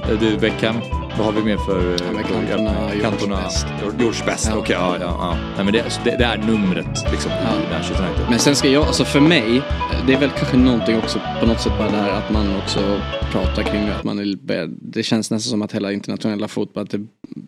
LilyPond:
<<
  \new Staff \with { instrumentName = "Clean electric guitar" } { \time 4/4 \key a \major \tempo 4 = 137 r16 a'8 r16 g'8 d''16 c''16 b'16 c''8 d''16 c''8 b'8 | cis''16 b'16 a'16 b'16 a'16 fis'8 e''8 cis''16 a'16 gis'16 b'8 r16 e''16 | r16 gis'8 r16 fis'8 d''16 cis''16 b'16 cis''8 d''16 cis''8 b'8 | cis''16 b'16 a'16 b'16 a'16 fis'8 e''8 cis''16 a'16 gis'16 b'8 r16 e''16 |
d''8 e''8 d''8 f''16 cis''16 d''16 b'8 a'8 b'16 d''8 | b'16 d''8 b'16 d''8 cis''16 d''8 b'16 d''8 e''8 d''16 b'16 | d''8 e''8 d''8 fis''16 cis''16 d''16 b'8 a'8 b'16 d''8 | b'16 cis''8 a'16 cis''8 b'16 cis''8 a'16 cis''8 e''8 d''16 b'16 | }
  \new Staff \with { instrumentName = "Overdriven electric guitar" } { \time 4/4 \key a \major <e g c' e'>8 r8 <e g c' e'>8 r4 <e g c' e'>8 r4 | <e a cis' e'>8 r8 <e a cis' e'>8 r4 <e a cis' e'>8 r4 | <d a d' fis'>8 r8 <d a d' fis'>8 r4 <d a d' fis'>8 r4 | <e a cis' e'>8 r8 <e a cis' e'>8 r4 <e a cis' e'>8 r4 |
<d f a d' a'>8 <a d' a'>8 <f a d' a'>8 <a d' a'>8 <d f a d' a'>4 <f a d' a'>8 <e b d' gis'>8 | <e b d' gis'>8 <b d' gis'>8 <e b d' gis'>8 <b d' gis'>8 <e b d' gis'>4 <e b d' gis'>8 <b d' gis'>8 | <b, fis b d' fis'>8 <b d' fis'>8 <fis b d' fis'>8 <b d' fis'>8 <b, fis b d' fis'>4 <fis b d' fis'>8 <b d' fis'>8 | <cis e a e' a'>8 <a e' a'>8 <e a e' a'>8 <a e' a'>8 <cis e a e' a'>4 <e a e' a'>8 <a e' a'>8 | }
  \new Staff \with { instrumentName = "Clean electric guitar" } { \time 4/4 \key a \major << { e'8 b8 e'8 b8 d'2 | r8 b8 fis'8 b8 cis'4 b8 b16 cis'16 | r8 a8 e'8 a8 cis'4 a8 cis'8 | r8 gis8 gis'8 gis8 b16 cis'8. gis8 cis'8 |
r1 | r1 | r1 | r1 | } \\ { c2~ c8 e8 c8 b,8 | a,2~ a,8 e4. | d2~ d8 fis4. | a,2~ a,8 e4. |
r1 | r1 | r1 | r1 | } >> }
  \new Staff \with { instrumentName = "Fingered electric bass" } { \clef bass \time 4/4 \key a \major c,8. c,8 g,8 r16 e,16 r16 b,,8 r16 c,16 r16 e,16 | a,,8 r16 e,8 a,,8 r16 cis,4 a,,16 r16 a,,16 r16 | d,8. d,8 a,,8 r16 fis,16 r16 cis,8 r16 d,16 r16 a,,16 | a,,8 r16 e,8 a,,8 r16 cis,4 a,,16 r16 gis,,16 r16 |
d,8 a,,8 d,16 r16 f,8 d,8 b,8 b,8 e,16 r16 | e,8 d,8 gis,8 e,16 r16 e,16 r16 e,4 cis,8 | b,,8 fis,8 b,,16 r16 d,8 b,,8 gis,8 gis,8 b,,16 r16 | cis,8 fis,,8 cis,8 cis,16 r16 cis,16 r16 cis,4 cis,8 | }
  \new DrumStaff \with { instrumentName = "Drums" } \drummode { \time 4/4 <hh bd>8 hh16 hh16 <hh sn>8 hh16 hh16 <hh bd>8 hh16 hh16 <hh sn>8 <hh bd sn>16 hh16 | <hh bd>8 hh16 hh16 <hh sn>8 hh16 hh16 <hh bd>8 hh16 hh16 <hh sn>8 <hh bd sn>16 hh16 | <hh bd>8 hh16 hh16 <hh sn>8 hh16 hh16 <hh bd>8 hh16 hh16 <hh sn>8 <hh bd>16 hh16 | <hh bd>8 hh16 hh16 <hh sn>8 hh16 hh16 <hh bd>8 hh16 hh16 sn16 tommh16 toml16 tomfh16 |
<cymc bd>16 sn8. <cymc sn>4 <cymc bd>8 bd8 <cymc sn>4 | <cymc bd>16 sn8. <cymc sn>4 <cymc bd>8 bd8 <cymc sn>4 | <cymc bd>16 sn8. <cymc sn>4 <cymc bd>8 bd8 <cymc sn>4 | <cymc bd>16 sn8. <cymc sn>4 <cymc bd>8 bd8 <cymc sn>4 | }
>>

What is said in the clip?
Eh, är Beckham. Vad har vi mer för... eh, Ja, Cantona? George Best. George Best, Ja. okej. ja, ja, ja. Nej, men det, det, det är numret liksom Ja. i Manchester United. Men sen ska jag, alltså för mig, det är väl kanske någonting också på något sätt bara det här att man också pratar kring nu att man är, det känns nästan som att hela internationella fotboll det,